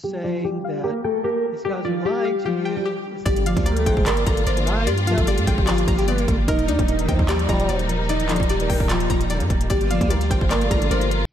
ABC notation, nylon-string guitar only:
X:1
M:4/4
L:1/16
Q:1/4=149
K:Gm
V:1 name="Nylon-string guitar"
[G,G]2 [F,F]2 [G,G]4 [B,B]2 [A,A]2 [B,B]2 z2 | [G,G]2 [F,F]2 [G,G]4 [F,F]3 [G,G]4- [G,G] | [G,G]2 [F,F]2 [G,G]4 [B,B]2 [A,A]2 [B,B]2 z2 | [G,G]2 [F,F]2 [G,G]4 [F,F]3 [G,G]4- [G,G] |
[Ee]2 [Dd]2 [Ee]4 [G,G]2 [F,F]2 [G,G]2 z2 | [Ee]2 [F,F]2 [G,G]4 [F,F]3 [G,G]4- [G,G] | [G,G]2 [F,F]2 [G,G]4 [B,B]2 [A,A]2 [B,B]2 z2 |]